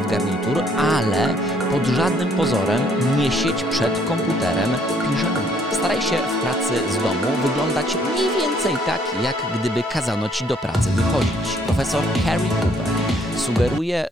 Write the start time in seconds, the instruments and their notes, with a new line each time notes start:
Already playing: string section G#4 F#5, riser
0.07 analog synth bass F#1, felt piano F#3 A3 C#4 G#4, supersaw synth A3 C#4 F#4 G#4 B4, closed hi-hat
0.20 open hi-hat
0.32 closed hi-hat
0.43 felt piano F#3 A3 C#4 G#4, closed hi-hat
0.55 analog synth bass F#1, supersaw synth A3 C#4 F#4 G#4 E5, closed hi-hat
0.67 open hi-hat
0.78 felt piano F#3 A3 C#4 G#4, closed hi-hat
0.90 analog synth bass F#1, supersaw synth A3 C#4 F#4 G#4 C#5, closed hi-hat
1.02 closed hi-hat
1.13 felt piano F#3 A3 C#4 G#4, open hi-hat
1.25 analog synth bass F#1, supersaw synth A3 C#4 F#4 G#4 C#5, closed hi-hat, high woodblock
1.37 analog synth bass F#1, supersaw synth A3 C#4 F#4 G#4 C#5, string section E5, closed hi-hat
1.49 closed hi-hat
1.60 analog synth bass F#1, felt piano F#3 A3 C#4 G#4, supersaw synth A3 C#4 F#4 G#4 B4, open hi-hat, high woodblock
1.72 closed hi-hat
1.84 closed hi-hat
1.95 analog synth bass F#1, felt piano F#3 A3 C#4 G#4, supersaw synth A3 C#4 F#4 G#4 B4, closed hi-hat
2.07 open hi-hat
2.19 closed hi-hat
2.30 felt piano F#3 A3 C#4 G#4, closed hi-hat
2.43 analog synth bass F#1, supersaw synth A3 C#4 F#4 G#4 E5, closed hi-hat
2.54 open hi-hat
2.66 analog synth bass F#1, supersaw synth A3 C#4 F#4 G#4 B4, closed hi-hat
2.77 analog synth bass F#1, felt piano F#3 A3 C#4 B4, supersaw synth A3 C#4 F#4 G#4 E5, closed hi-hat
2.89 felt piano F#3 A3 C#4 F#4, closed hi-hat
3.01 open hi-hat
3.13 analog synth bass F#1, supersaw synth A3 C#4 F#4 G#4 E5, closed hi-hat
3.25 analog synth bass A1, supersaw synth A3 C#4 E4 C#5 E5, string section A4 C#6, closed hi-hat
3.36 closed hi-hat
3.47 analog synth bass A1, felt piano A2 E3 A3 C#4 A4, supersaw synth A3 C#4 E4 C#5 E5, open hi-hat, high woodblock
3.60 closed hi-hat
3.71 closed hi-hat
3.83 analog synth bass A1, felt piano A2 E3 A3 C#4 A4, supersaw synth A3 C#4 E4 C#5 E5, closed hi-hat
3.95 open hi-hat
4.07 closed hi-hat
4.18 felt piano A2 E3 A3 C#4 A4, closed hi-hat
4.30 analog synth bass A1, supersaw synth A3 C#4 E4 C#5 F#5, closed hi-hat
4.42 open hi-hat
4.53 felt piano A2 E3 A3 C#4 A4, closed hi-hat
4.65 analog synth bass A1, supersaw synth A3 C#4 E4 C#5 E5, closed hi-hat
4.77 closed hi-hat
4.88 felt piano A2 E3 A3 C#4 A4, open hi-hat
5.00 analog synth bass A1, supersaw synth A3 C#4 E4 C#5 E5, closed hi-hat, high woodblock
5.12 analog synth bass A1, supersaw synth A3 C#4 E4 C#5 E5, string section F#5, closed hi-hat
5.24 closed hi-hat
5.35 analog synth bass A1, felt piano A2 E3 A3 C#4 A4, supersaw synth A3 C#4 E4 C#5 E5, open hi-hat, high woodblock
5.47 closed hi-hat
5.59 closed hi-hat
5.70 analog synth bass A1, felt piano A2 E3 A3 C#4 A4, supersaw synth A3 C#4 E4 C#5 E5, closed hi-hat
5.82 open hi-hat
5.94 closed hi-hat
6.05 felt piano A2 E3 A3 C#4 A4, closed hi-hat
6.17 analog synth bass A1, supersaw synth A3 C#4 E4 C#5 F#5, closed hi-hat
6.29 open hi-hat
6.40 felt piano A2 E3 A3 C#4 A4, closed hi-hat
6.53 analog synth bass A2, supersaw synth A3 C#4 E4 C#5 E5, closed hi-hat
6.64 closed hi-hat
6.75 felt piano E3 A3 B3 A4, open hi-hat
6.88 analog synth bass A2, supersaw synth A3 C#4 E4 C#5 E5, closed hi-hat
7.00 analog synth bass E1, supersaw synth A3 B3 E4 B4 E5, string section E5 B5, closed hi-hat
7.11 closed hi-hat
7.22 analog synth bass E1, felt piano E3 A3 B3 A4, supersaw synth A3 B3 E4 B4 D5, open hi-hat, high woodblock
7.35 closed hi-hat
7.46 closed hi-hat
7.58 analog synth bass E1, felt piano E3 A3 B3 A4, supersaw synth A3 B3 E4 B4 D5, closed hi-hat
7.70 open hi-hat
7.82 closed hi-hat
7.93 felt piano E3 A3 B3 A4, closed hi-hat
8.05 analog synth bass E1, supersaw synth A3 B3 E4 B4 F#5, closed hi-hat
8.17 open hi-hat
8.28 felt piano E3 A3 B3 A4, closed hi-hat
8.40 analog synth bass E1, supersaw synth A3 B3 E4 B4 E5, closed hi-hat
8.52 closed hi-hat
8.63 felt piano E3 A3 B3 A4, open hi-hat
8.75 analog synth bass E1, supersaw synth A3 B3 E4 B4 E5, closed hi-hat, high woodblock
10.75 analog synth bass A1, string section C#3 A3 E4, supersaw synth A3 C#4 E4 C#5 E5, kick, closed hi-hat, crash, sub drop, high woodblock
10.86 closed hi-hat
10.98 analog synth bass A1, supersaw synth A3 C#4 E4 C#5 E5, open hi-hat, high woodblock
11.10 closed hi-hat
11.21 kick, snare, closed hi-hat
11.33 analog synth bass A1, supersaw synth A3 C#4 E4 C#5 E5, closed hi-hat
11.45 open hi-hat
11.57 closed hi-hat
11.68 kick, closed hi-hat
11.80 analog synth bass A1, supersaw synth A3 C#4 E4 C#5 F#5, closed hi-hat
11.92 open hi-hat
12.04 closed hi-hat
12.15 analog synth bass A1, supersaw synth A3 C#4 E4 C#5 E5, kick, snare, closed hi-hat
12.27 closed hi-hat
12.39 open hi-hat
12.50 analog synth bass A1, supersaw synth A3 C#4 E4 C#5 E5, closed hi-hat
12.62 analog synth bass A1, supersaw synth A3 C#4 E4 C#5 E5, string section F#4, kick, closed hi-hat, high woodblock
12.74 closed hi-hat
12.86 analog synth bass A1, supersaw synth A3 C#4 E4 C#5 E5, open hi-hat
12.97 snare, closed hi-hat
13.09 kick, snare, closed hi-hat
13.21 analog synth bass A1, supersaw synth A3 C#4 E4 C#5 E5, closed hi-hat
13.32 open hi-hat
13.44 closed hi-hat
13.56 kick, closed hi-hat
13.68 analog synth bass A1, supersaw synth A3 C#4 E4 C#5 F#5, closed hi-hat